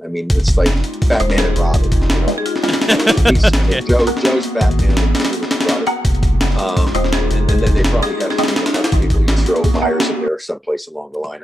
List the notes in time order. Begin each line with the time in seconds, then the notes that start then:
0.30 F1 G#3 D#4 F4 G4, kick, open hi-hat
0.40 closed hi-hat
0.48 kick, open hi-hat
0.66 snare, open hi-hat
0.76 snare
0.84 open hi-hat
0.94 closed hi-hat
1.02 kick, open hi-hat
1.12 snare
1.20 D#1 G#3 F4 G4 C5 D#5, open hi-hat
1.30 snare
1.38 G#4, snare, open hi-hat
1.56 F1, open hi-hat
1.74 F1, kick, open hi-hat
1.84 closed hi-hat
1.92 kick, open hi-hat
2.02 snare
2.10 snare, open hi-hat
2.27 G#3 F4 G4 D#5, snare, open hi-hat
2.38 G#4
2.46 F4, open hi-hat
2.56 snare
2.63 G#3 F4 G4 D#5, snare, open hi-hat
2.69 snare, open hi-hat
2.73 snare, open hi-hat
2.82 snare, open hi-hat
2.91 snare, open hi-hat
3.00 snare, open hi-hat
3.09 snare, open hi-hat
3.17 G#1 A#3 B3 F#4 G#4, kick, open hi-hat
3.27 closed hi-hat
3.35 kick, open hi-hat
3.53 snare, open hi-hat
3.63 snare
3.71 open hi-hat
3.81 closed hi-hat
3.89 kick, open hi-hat
3.99 snare
4.07 B3 G#4 A#4 F#5, open hi-hat
4.17 snare
4.25 snare, open hi-hat
4.43 open hi-hat
4.61 G#1, kick, open hi-hat
4.71 closed hi-hat
4.79 kick, open hi-hat
4.89 snare
4.97 snare, open hi-hat
5.15 snare, open hi-hat
5.20 snare, open hi-hat
5.25 snare, open hi-hat
5.33 open hi-hat
5.43 snare
5.51 snare, open hi-hat
5.61 snare, open hi-hat
5.69 snare, open hi-hat
5.87 B3 G#4 A#4 F#5, open hi-hat
6.04 F1 G#3 D#4 F4 G4, kick, open hi-hat
6.15 closed hi-hat
6.23 kick, open hi-hat
6.41 snare, open hi-hat
6.50 snare
6.59 open hi-hat
6.69 closed hi-hat
6.77 kick, open hi-hat
6.87 snare
6.94 D#1 G#3 F4 G4 C5 D#5, open hi-hat
7.04 snare
7.13 G#4, snare, open hi-hat
7.30 F1, open hi-hat
7.49 F1 G#4, kick, open hi-hat
7.59 closed hi-hat
7.67 kick, open hi-hat
7.76 snare
7.84 snare, open hi-hat
8.02 G#3 F4 G4 G#4 D#5, snare, open hi-hat
8.20 open hi-hat
8.30 G#4, snare
8.38 G#3 F4 G4 G#4 D#5, snare, open hi-hat
8.44 snare, open hi-hat
8.48 snare, open hi-hat
8.56 snare, open hi-hat
8.66 snare, open hi-hat
8.74 snare, open hi-hat
8.84 snare, open hi-hat
8.92 G#1 A#3 B3 F#4 G#4, kick, open hi-hat
9.02 closed hi-hat
9.10 kick, open hi-hat
9.28 snare, open hi-hat
9.38 snare
9.46 open hi-hat
9.56 closed hi-hat
9.64 kick, open hi-hat
9.74 snare
9.82 B3 G#4 A#4 F#5
10.00 snare, open hi-hat